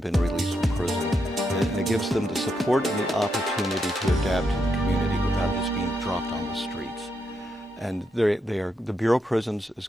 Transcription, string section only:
0.14 2.86 D4 medium
0.26 2.11 A#5 medium
0.34 2.11 A#4 medium
0.52 2.84 G5 medium
2.11 4.08 C4 medium
2.23 4.08 A4 medium
2.56 4.08 F5 medium
2.56 4.08 A5 medium
4.08 7.68 D4 medium
4.15 7.75 A#4 medium
4.23 7.83 G5 medium
4.30 7.90 A#5 medium

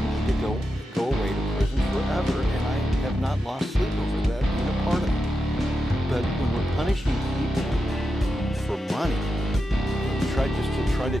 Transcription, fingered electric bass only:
0.00 0.42 D1 loud
0.46 0.77 C1 medium
1.11 1.58 G#1 loud
1.77 2.39 C1 medium
2.44 3.06 D1 loud
3.10 3.41 C1 medium
3.75 4.21 G#1 medium
4.42 5.04 C1 loud
5.08 5.54 D1 medium
5.57 5.88 D1 medium
5.90 6.21 F1 loud
6.23 6.54 D#1 loud
6.56 6.87 F1 loud
7.05 7.68 C1 medium
7.72 8.35 D1 loud
8.39 8.70 C1 medium
9.05 9.51 G#1 medium
9.71 10.33 C1 loud
10.37 10.99 D1 medium
11.05 11.19 C1 medium

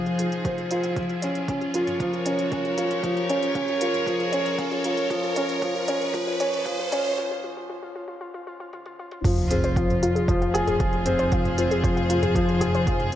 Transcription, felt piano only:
0.00 0.19 F3 loud
0.00 1.00 C4 medium
0.00 0.71 F4 medium
0.00 0.99 G#4 medium
0.19 0.44 F3 medium
0.45 0.70 C5 medium
0.71 0.96 F4 medium
0.98 1.22 F3 medium
1.24 1.48 C#4 medium
1.49 1.74 C#4 medium
1.75 1.99 F4 medium
2.01 2.25 F3 medium
2.26 2.50 C#4 medium
2.52 2.77 C#4 medium
2.78 3.02 F4 medium
3.03 3.28 F3 medium
3.29 3.53 C#4 medium
3.55 3.80 C#4 medium
3.82 4.06 F4 medium
4.07 4.32 F3 medium
4.33 4.58 C#4 medium
4.59 4.84 C#4 medium
4.85 5.09 F4 medium
5.11 5.35 F3 medium
5.37 5.61 C#4 medium
5.62 5.87 F3 medium
5.89 6.12 C#4 medium
6.14 6.39 F3 medium
6.40 6.64 C#4 medium
6.66 6.91 F3 medium
6.92 7.16 C#4 medium
9.25 9.49 F3 medium
9.50 9.65 C4 medium
9.77 9.92 F3 medium
10.03 10.27 F4 medium
10.28 10.53 F3 loud
10.54 10.79 G#4 loud
10.80 11.05 F3 medium
11.06 11.31 C4 loud
11.32 11.56 F3 medium
11.59 11.73 C4 medium
11.84 11.99 F3 medium
12.10 12.34 F4 medium
12.35 12.60 F3 loud
12.61 12.86 G#4 medium
12.87 13.12 F3 medium
13.12 13.15 C4 loud

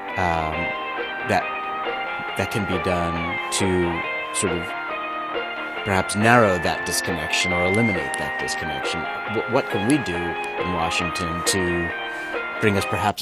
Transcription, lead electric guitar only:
0.09 0.41 B4 medium
0.41 0.46 C5 medium
0.53 0.98 C5 loud
0.96 1.42 G5 medium
1.42 1.82 D#5 medium
1.85 2.27 F5 medium
2.29 2.73 F5 loud
2.74 3.18 D5 medium
3.17 3.59 C5 medium
3.59 3.91 A#4 loud
3.92 4.01 C5 medium
4.03 4.48 C5 medium
4.47 4.89 F5 medium
4.90 5.31 D#5 loud
5.34 5.76 F5 medium
5.77 6.22 F5 loud
6.21 6.65 A5 loud
6.66 7.06 A5 loud
7.10 7.40 A5 loud
7.41 7.95 C6 loud
7.95 8.39 A#5 loud
8.41 8.63 A#5 loud
8.62 8.83 G5 medium
8.83 9.25 F5 loud
9.26 9.67 F5 loud
9.70 10.60 G#5 loud
10.60 10.92 C5 loud
10.92 11.01 D#5 medium
11.02 11.47 D#5 loud
11.46 11.91 A#5 loud
11.92 12.35 G5 loud
12.36 12.79 F5 medium
12.81 13.08 D#5 medium

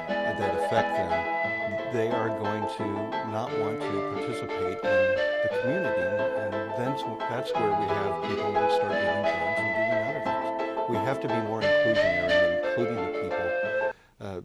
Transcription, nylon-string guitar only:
0.08 0.62 G#3 soft
0.08 0.62 B3 soft
0.08 0.63 E4 soft
0.76 1.30 G#3 soft
0.76 1.31 B3 soft
0.76 1.31 E4 soft
1.44 2.09 A2 medium
2.11 2.65 A3 soft
2.11 2.66 C4 soft
2.11 2.66 E4 soft
2.78 3.33 A3 soft
2.78 3.33 C4 soft
2.78 3.34 E4 soft
3.47 4.13 D3 medium
4.15 4.69 A3 soft
4.15 4.70 D4 soft
4.15 4.70 F4 medium
4.83 5.37 A3 soft
4.83 5.37 D4 soft
4.83 5.37 F4 soft
5.51 6.16 A2 medium
6.18 6.72 A3 soft
6.18 6.72 C4 soft
6.18 6.73 E4 medium
6.85 7.40 A3 soft
6.85 7.40 C4 soft
6.85 7.41 E4 soft
7.54 8.20 E2 medium
8.22 8.76 G#3 soft
8.22 8.76 B3 soft
8.22 8.76 E4 soft
8.90 9.44 G#3 soft
8.90 9.44 B3 soft
8.90 9.44 E4 soft
9.57 10.23 A2 medium
10.25 10.79 A3 soft
10.25 10.79 C4 soft
10.25 10.79 E4 medium
10.92 11.47 A3 soft
10.92 11.47 C4 soft
10.92 11.47 E4 soft
11.60 12.26 D3 medium
12.28 12.82 A3 medium
12.28 12.82 D4 soft
12.28 12.82 F4 medium
12.95 13.50 A3 soft
12.95 13.50 D4 soft
12.95 13.50 F4 soft
13.63 13.91 A2 medium

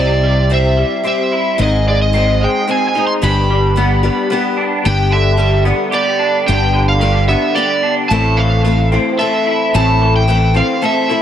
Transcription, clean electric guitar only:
0.00 1.33 C3 medium
0.00 0.51 C4 medium
0.23 0.76 G3 medium
0.51 1.03 C4 medium
0.77 1.59 G3 medium
1.04 1.59 C4 medium
1.32 1.60 E4 medium
1.60 2.96 G#2 medium
1.87 2.40 G#3 medium
2.14 2.66 C4 medium
2.41 3.23 G#3 medium
2.68 3.22 C4 medium
2.95 3.23 D#4 medium
3.22 4.58 G2 medium
3.50 4.02 G3 medium
3.77 4.29 B3 medium
4.04 4.85 G3 medium
4.31 4.85 B3 medium
4.57 4.85 D4 medium
4.84 6.20 G2 medium
5.11 6.47 D3 medium
5.38 6.74 G3 medium
5.64 7.01 B3 medium
5.91 7.28 G4 medium
6.19 7.55 D4 medium
6.46 7.82 G2 medium
6.73 8.10 D3 medium
7.00 8.09 G3 medium
7.28 8.10 B3 medium
7.55 8.10 G4 medium
7.83 8.10 D4 medium
8.11 9.47 A2 medium
8.37 8.62 E3 medium
8.63 10.00 E3 medium
8.92 10.28 C4 medium
9.18 10.55 A4 medium
9.46 10.83 E4 medium
9.74 11.10 A2 medium
10.02 10.27 E3 medium
10.28 11.22 E3 medium
10.55 11.22 C4 medium
10.82 11.22 A4 medium
11.09 11.22 E4 medium

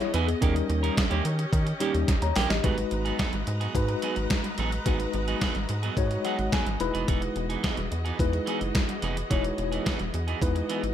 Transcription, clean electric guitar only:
0.00 muted clean electric guitar stroke medium
0.14 0.29 E3 medium
0.14 0.28 B3 medium
0.14 0.27 D#4 medium
0.14 0.27 G#4 loud
0.28 muted clean electric guitar stroke medium
0.42 0.57 D#3 medium
0.42 0.56 A#3 medium
0.42 0.55 C#4 medium
0.42 0.54 G4 medium
0.56 muted clean electric guitar stroke soft
0.70 muted clean electric guitar stroke soft
0.83 0.96 D#3 medium
0.83 0.95 A#3 medium
0.83 0.95 C#4 medium
0.83 0.95 A#4 medium
0.97 muted clean electric guitar stroke medium
1.11 1.24 D#3 medium
1.11 1.24 A#3 medium
1.11 1.25 C#4 medium
1.11 1.25 G4 medium
1.25 muted clean electric guitar stroke soft
1.39 muted clean electric guitar stroke soft
1.67 muted clean electric guitar stroke medium
1.80 1.95 D#3 medium
1.80 1.95 A#3 medium
1.80 1.94 C#4 medium
1.80 1.93 G4 medium
1.94 muted clean electric guitar stroke soft
2.08 muted clean electric guitar stroke soft
2.22 muted clean electric guitar stroke soft
2.36 2.51 D#3 medium
2.36 2.50 A#3 medium
2.36 2.50 C#4 medium
2.36 2.49 G4 medium
2.50 muted clean electric guitar stroke soft
2.64 2.79 F#3 medium
2.64 2.78 B3 loud
2.64 2.77 D#4 medium
2.64 2.76 G#4 loud
2.78 muted clean electric guitar stroke soft
2.91 muted clean electric guitar stroke soft
3.05 3.17 F#3 soft
3.05 3.18 B3 medium
3.05 3.17 D#4 medium
3.05 3.17 G#4 medium
3.19 3.34 F#3 loud
3.19 3.33 B3 medium
3.19 3.33 D#4 loud
3.19 3.32 G#4 medium
3.33 muted clean electric guitar stroke soft
3.47 muted clean electric guitar stroke soft
3.61 3.73 F#3 medium
3.61 3.73 B3 soft
3.61 3.73 D#4 medium
3.61 3.72 G#4 medium
3.89 muted clean electric guitar stroke soft
4.02 4.17 F#3 medium
4.02 4.17 B3 medium
4.02 4.16 D#4 medium
4.02 4.15 G#4 medium
4.16 muted clean electric guitar stroke soft
4.31 muted clean electric guitar stroke soft
4.44 muted clean electric guitar stroke soft
4.58 4.73 F#3 medium
4.58 4.72 B3 medium
4.58 4.71 D#4 medium
4.58 4.71 G#4 medium
4.72 muted clean electric guitar stroke medium
4.86 5.01 F#3 medium
4.86 5.00 B3 medium
4.86 4.99 D#4 medium
4.86 4.99 G#4 medium
5.00 muted clean electric guitar stroke soft
5.14 muted clean electric guitar stroke soft
5.28 5.40 F#3 soft
5.28 5.40 B3 medium
5.28 5.40 D#4 medium
5.28 5.39 G#4 medium
5.42 5.57 F#3 medium
5.42 5.55 B3 medium
5.42 5.55 D#4 medium
5.42 5.54 G#4 medium
5.55 muted clean electric guitar stroke soft
5.69 muted clean electric guitar stroke soft
5.83 5.96 F#3 medium
5.83 5.95 B3 medium
5.83 5.95 D#4 medium
5.83 5.95 G#4 medium
6.11 muted clean electric guitar stroke soft
6.25 6.40 F#3 medium
6.25 6.39 B3 medium
6.25 6.38 D#4 medium
6.25 6.38 G#4 medium
6.39 muted clean electric guitar stroke soft
6.52 6.67 F#3 medium
6.52 6.67 B3 medium
6.52 6.66 D#4 medium
6.52 6.65 G#4 loud
6.66 muted clean electric guitar stroke soft
6.80 muted clean electric guitar stroke soft
6.94 7.07 E3 medium
6.94 7.06 B3 medium
6.94 7.06 D#4 medium
6.94 7.06 G#4 medium
7.08 7.23 E3 medium
7.08 7.22 B3 medium
7.08 7.22 D#4 medium
7.08 7.21 G#4 medium
7.22 muted clean electric guitar stroke soft
7.36 muted clean electric guitar stroke soft
7.50 7.62 E3 soft
7.50 7.62 B3 soft
7.50 7.62 D#4 soft
7.50 7.61 G#4 medium
7.63 7.78 E3 medium
7.63 7.77 B3 medium
7.63 7.77 D#4 medium
7.63 7.76 G#4 loud
7.77 muted clean electric guitar stroke medium
7.91 muted clean electric guitar stroke soft
8.05 8.18 E3 medium
8.05 8.17 B3 medium
8.05 8.17 D#4 medium
8.05 8.17 G#4 medium
8.33 muted clean electric guitar stroke soft
8.46 8.62 E3 medium
8.46 8.61 B3 medium
8.46 8.60 D#4 medium
8.46 8.59 G#4 medium
8.61 muted clean electric guitar stroke soft
8.75 muted clean electric guitar stroke soft
8.89 muted clean electric guitar stroke soft
9.02 9.17 E3 medium
9.02 9.17 B3 medium
9.02 9.16 D#4 medium
9.02 9.15 G#4 medium
9.17 muted clean electric guitar stroke medium
9.30 9.45 E3 medium
9.30 9.44 B3 medium
9.30 9.44 D#4 medium
9.30 9.43 G#4 medium
9.44 muted clean electric guitar stroke soft
9.58 muted clean electric guitar stroke soft
9.72 9.85 E3 soft
9.72 9.84 B3 soft
9.72 9.84 D#4 medium
9.72 9.84 G#4 soft
9.86 10.01 E3 medium
9.86 10.00 B3 medium
9.86 9.99 D#4 medium
9.86 9.98 G#4 medium
10.00 muted clean electric guitar stroke soft
10.14 muted clean electric guitar stroke soft
10.28 10.40 E3 medium
10.28 10.40 B3 medium
10.28 10.40 D#4 medium
10.28 10.39 G#4 medium
10.55 muted clean electric guitar stroke soft
10.69 10.84 E3 medium
10.69 10.83 B3 medium
10.69 10.83 D#4 medium
10.69 10.82 G#4 medium
10.83 muted clean electric guitar stroke soft

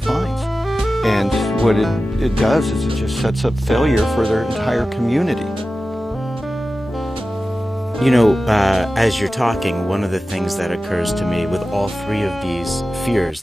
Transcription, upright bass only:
0.00 0.76 A1 medium
0.79 1.55 A#1 medium
1.58 1.86 A1 medium
1.86 2.11 G1 medium
2.12 2.36 E1 medium
2.38 3.14 C#2 loud
3.18 3.95 C2 medium
3.98 4.75 D#2 medium
4.78 6.06 F2 medium
6.10 6.35 C3 soft
6.37 7.11 C2 medium
7.16 7.90 G2 medium
7.95 9.21 C2 medium
9.26 muted upright bass stroke soft
9.53 11.05 F2 medium
11.08 12.61 A#1 medium
12.66 13.30 F1 medium

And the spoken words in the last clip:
fines. And what it, it does is it just sets up failure for their entire community. You know, uh, as you're talking, one of the things that occurs to me with all three of these fears